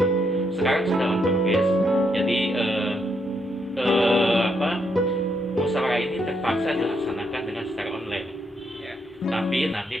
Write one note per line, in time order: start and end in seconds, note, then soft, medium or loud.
0.00 0.86 F#3 medium
0.00 0.87 C#4 medium
0.00 0.88 E4 medium
0.00 0.89 A4 medium
0.00 0.61 B4 loud
0.61 1.19 A4 medium
0.88 1.79 F#3 medium
0.88 1.80 C#4 medium
0.92 1.81 E4 medium
0.92 1.82 A4 loud
1.23 1.53 B4 medium
1.54 3.66 C#5 loud
1.80 3.34 G3 medium
1.80 3.35 B3 medium
1.85 3.36 C#4 medium
1.85 3.37 A4 medium
3.85 3.96 G3 loud
3.85 3.96 B3 medium
3.85 3.97 C#4 medium
3.85 3.98 G4 loud
3.99 4.27 G3 medium
3.99 4.28 B3 medium
3.99 4.28 C#4 medium
3.99 4.29 B4 medium
4.28 6.74 F#3 medium
4.28 6.75 D4 medium
4.32 6.76 E4 medium
4.32 6.77 C#5 medium
4.96 5.57 B4 medium
5.57 6.20 A4 medium
6.19 6.47 F#4 medium
6.49 8.30 E4 medium
6.75 9.22 D4 medium
6.75 9.21 F#4 medium
6.79 9.23 E4 medium
6.79 9.24 G4 medium
9.22 9.73 F#3 medium
9.22 9.73 C#4 medium
9.26 9.73 E4 medium
9.26 9.73 C#5 medium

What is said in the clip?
ini. Sekarang sudah on progress, jadi eh, eh, apa musyawarah ini terpaksa dilaksanakan dengan secara online. Ya. Tapi nanti